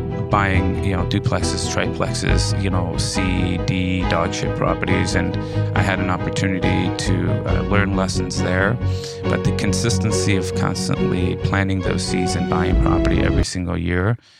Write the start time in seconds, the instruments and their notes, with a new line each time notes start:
Already playing: french horn section E3 G4
0.09 double bass section E1, cello section E2, viola section E4, violin section G4 B4
0.31 double bass section E1, cello section E2, violin section E4 G4, viola section E4
0.53 double bass section E1, cello section E2, viola section E4, violin section G4 B4
0.74 double bass section E1, cello section E2, viola section E4, violin section F#4 A#4
0.97 double bass section E1, cello section E2, viola section E4, violin section G4 B4
1.41 double bass section E1, cello section E2, viola section E4, violin section G4 B4
1.63 double bass section E1, cello section E2, viola section E4, violin section F#4 A#4
1.84 double bass section E1, cello section E2, viola section E4, violin section G4 B4
2.06 double bass section E1, cello section E2, violin section E4 G4, viola section E4
2.28 double bass section G#1, cello section G#2, timpani G#2, french horn section D#3 B4, viola section D#4, violin section G#4 B4, taiko
2.48 double bass section G#1, cello section G#2, viola section D#4, violin section F#4 A#4
2.71 double bass section G#1, cello section G#2, viola section D#4, violin section G#4 B4
2.93 double bass section G#1, cello section G#2, violin section D#4 G#4, viola section D#4
3.13 double bass section G#1, cello section G#2, viola section D#4, violin section G#4 B4
3.27 taiko
3.36 double bass section G#1, cello section G#2, viola section D#4, violin section F#4 A#4
3.57 double bass section G#1, cello section G#2, viola section D#4, violin section G#4 B4
4.01 double bass section G#1, cello section G#2, viola section D#4, violin section G#4 B4
4.22 double bass section G#1, cello section G#2, viola section D#4, violin section F#4 A#4
4.45 double bass section G#1, cello section G#2, viola section D#4, violin section G#4 B4
4.67 double bass section G#1, cello section G#2, violin section D#4 G#4, viola section D#4
4.88 double bass section G#1, cello section G#2, viola section D#4, violin section G#4 B4
5.11 double bass section G#1, cello section G#2, viola section D#4, violin section F#4 A#4
5.31 double bass section G#1, cello section G#2, viola section D#4, violin section G#4 B4
5.52 double bass section G#1, cello section G#2, viola section D#4, violin section D#4 G#4
5.75 double bass section G#1, cello section G#2, viola section D#4, violin section G#4 B4
5.97 double bass section G#1, cello section G#2, viola section D#4, violin section F#4 A#4
6.19 double bass section G#1, cello section G#2, viola section D#4, violin section G#4 B4
6.62 double bass section G#1, cello section G#2, viola section D#4, violin section G#4 B4
6.83 double bass section G#1, cello section G#2, viola section D#4, violin section F#4 A#4
7.05 double bass section G#1, cello section G#2, viola section D#4, violin section G#4 B4
7.28 double bass section G#1, cello section G#2, violin section D#4 G#4, viola section D#4
7.49 double bass section F#1, cello section F#2, french horn section C#3 A#4, viola section F#4, violin section A#4 C#5, taiko
7.71 double bass section F#1, cello section F#2, viola section F#4, violin section G#4 B4
7.93 double bass section F#1, cello section F#2, viola section F#4, violin section A#4 C#5
8.15 double bass section F#1, cello section F#2, viola section F#4, violin section F#4 A#4
8.36 double bass section F#1, cello section F#2, viola section F#4, violin section A#4 C#5
8.58 double bass section F#1, cello section F#2, viola section F#4, violin section G#4 B4
8.80 double bass section F#1, cello section F#2, viola section F#4, violin section A#4 C#5
9.23 double bass section F#1, cello section F#2, viola section F#4, violin section A#4 C#5
9.45 double bass section F#1, cello section F#2, viola section F#4, violin section G#4 B4
9.67 double bass section F#1, cello section F#2, viola section F#4, violin section A#4 C#5
9.88 double bass section F#1, cello section F#2, violin section F#4 A#4, viola section F#4
10.09 double bass section F#1, cello section F#2, viola section F#4, violin section A#4 C#5, reverse cymbal
10.30 double bass section F#1, cello section F#2, viola section F#4, violin section G#4 B4
10.52 double bass section F#1, cello section F#2, viola section F#4, violin section A#4 C#5
10.74 double bass section F#1, cello section F#2, viola section F#4, violin section F#4 A#4
10.95 double bass section F#1, cello section F#2, viola section F#4, violin section A#4 C#5
11.18 double bass section F#1, cello section F#2, viola section F#4, violin section G#4 B4
11.39 double bass section F#1, cello section F#2, viola section F#4, violin section A#4 C#5
11.83 double bass section F#1, cello section F#2, viola section F#4, violin section A#4 C#5
12.03 viola section F#4, violin section B4 F#5, trumpet section F#5
12.07 double bass section F#1, cello section F#2 F#3, french horn section F#4, violin section G#4 F#5
12.26 double bass section F#1, viola section F#4, violin section A#4 C#5
12.30 cello section F#2
12.49 double bass section F#1, cello section F#2, viola section F#4, violin section F#4 A#4
12.70 tuba C#2, double bass section C#2, cello section E3, viola section C#4 G#4, french horn section E4, violin section E5, trumpet section E5, taiko, impact
13.16 trombone section C#3 C#4
13.35 cello section D#3, french horn section D#4, violin section D#5, trumpet section D#5, taiko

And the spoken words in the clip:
buying you know duplexes, triplexes, you know, C, D dog shit properties, and I had an opportunity to uh, learn lessons there. But the consistency of constantly planting those seeds and buying property every single year